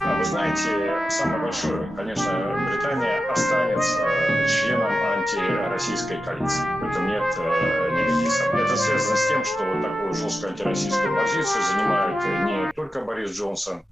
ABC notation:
X:1
M:4/4
L:1/16
Q:"Swing 16ths" 1/4=113
K:Eb
V:1 name="Muted trumpet"
G2 E4 _F6 z4 | G2 A4 B2 c4 e2 _d2- | _d4 B4 A2 F4 z2 | G3 A3 c2 _d3 c3 d2 |
d2 c2 c3 =A6 z3 | z2 c B3 G4- G F3 E2 |]
V:2 name="Reed electric piano"
[E,,_F,G,B,_D]2 z [E,,F,G,B,D] z [B,D] z3 [E,,F,G,B,_F] [B,D] z [E,,F,G,B,E] z [B,D] z | [C,F,B,D]2 z [C,F,B,C] [B,C] [B,E] z3 [C,F,B,D] [B,D] z [C,F,B,D] z [B,E] z | [B,,E,A,_D]2 z [B,,E,A,C] z [A,D] z3 [C,F,B,E] [B,E] z [C,F,B,E] z [B,E] z | [_D,,C,F,B,E]2 z [D,,C,F,B,E] [B,C] [B,E] z3 [D,,C,F,B,E] [B,E] z [D,,C,F,B,E] z [B,_D] z |
[=A,,D,G,CF]2 z [A,,D,G,CE] [CF] [CG] z3 [=E,=A,D^F] [DF] z [E,A,D=A] z [D=E] z | [D,G,CF]2 z [D,G,CG] z [CD] z3 [D,G,CF] [CD] z [D,G,CF] z [CF] z |]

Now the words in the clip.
А вы знаете, самое большое, конечно, Британия останется членом антироссийской коалиции. В этом нет э, никаких сомнений. Это связано с тем, что вот такую жесткую антироссийскую позицию занимает не только Борис Джонсон,